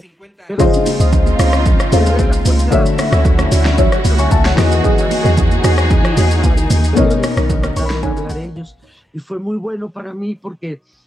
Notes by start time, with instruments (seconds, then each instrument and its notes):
0.58 grand piano C#3 G#3 F4 C5, string section C#3 C4 D#4 F4, synth stab F4 C5 D#5, kick, low conga, shaker
0.62 grand piano D#5
0.74 shaker
0.86 open hi-hat, high conga, shaker
1.00 log drum bass C#2, synth stab F4 C5 D#5, shaker
1.13 kick, low conga, shaker
1.27 high conga, shaker
1.39 log drum bass C#2, synth stab F4 C5 D#5, cross-stick, open hi-hat, high conga, shaker
1.53 cross-stick, shaker
1.66 kick, low conga, shaker
1.80 cross-stick, shaker
1.92 log drum bass D#2, grand piano C#3 G#3 F4 C5 F5, synth stab F4 C5 D#5, open hi-hat, high conga, shaker
2.06 shaker
2.19 log drum bass C2, kick, high conga, shaker
2.33 shaker
2.45 log drum bass C#2, open hi-hat, high conga, shaker
2.59 shaker
2.70 grand piano D3 A3 F#4 C#5, string section D3 C#4 E4 F#4, synth stab F#4 C#5 E5, kick, low conga, shaker
2.74 grand piano E5
2.86 shaker
2.99 cross-stick, open hi-hat, high conga, shaker
3.12 log drum bass D2, synth stab F#4 C#5 E5, cross-stick, shaker
3.25 kick, low conga, shaker
3.39 cross-stick, high conga, shaker
3.51 log drum bass D2, synth stab F#4 C#5 E5, open hi-hat, high conga, shaker
3.66 snare, shaker
3.78 synth stab F#4 C#5 E5, kick, low conga, shaker
3.92 cross-stick, shaker
4.05 log drum bass C#2, open hi-hat, high conga, shaker
4.18 synth stab F#4 C#5 E5, grand piano G#5 C#6, shaker
4.31 log drum bass C#2, grand piano E5 A5, kick, high conga, shaker
4.45 grand piano C#5 F#5, snare, shaker
4.56 log drum bass E2, grand piano E3 B3 F#4 G#4, string section E3 D#4 G#4, synth stab F#4 G#4 D#5, cross-stick, snare, open hi-hat, high conga, shaker
4.60 grand piano D#5
4.72 shaker
4.84 synth stab F#4 G#4 D#5, kick, low conga, shaker
4.98 shaker
5.11 open hi-hat, high conga, shaker
5.24 log drum bass E2, synth stab F#4 G#4 D#5, shaker
5.37 kick, low conga, shaker
5.51 high conga, shaker
5.64 log drum bass E2, synth stab F#4 G#4 D#5, cross-stick, open hi-hat, high conga, shaker
5.78 cross-stick, shaker
5.91 kick, low conga, shaker
6.05 cross-stick, shaker
6.17 log drum bass E2, synth stab F#4 G#4 D#5, open hi-hat, high conga, shaker
6.31 shaker
6.43 log drum bass C#2, kick, high conga, shaker
6.58 shaker
6.70 log drum bass D#2, open hi-hat, high conga, shaker
6.84 shaker
6.95 grand piano B2 B3 C#4 A#4, string section B3 A#4, synth stab D#4 A#4 C#5, kick, low conga, shaker
6.99 grand piano D#5
7.11 shaker
7.23 cross-stick, open hi-hat, high conga, shaker
7.37 log drum bass B1, synth stab D#4 A#4 C#5, cross-stick, shaker
7.50 kick, low conga, shaker
7.63 cross-stick, high conga, shaker
7.76 log drum bass B1, synth stab D#4 A#4 C#5, grand piano C#6, open hi-hat, high conga, shaker
7.85 grand piano B5
7.90 snare, shaker
8.03 synth stab D#4 A#4 C#5, grand piano G#5, kick, high tom, low conga, shaker
8.17 high tom, shaker
8.30 log drum bass A#1, grand piano F#5, open hi-hat, high conga, shaker
8.43 synth stab D#4 A#4 C#5, mid tom, shaker
8.56 log drum bass A#1, grand piano F5, kick, mid tom, high conga, shaker
8.70 shaker
8.82 log drum bass C#2, grand piano B2 B3 C#4 A#4 C#5 D#5, synth stab D#4 A#4 C#5, floor tom, open hi-hat, high conga, shaker
8.96 floor tom, shaker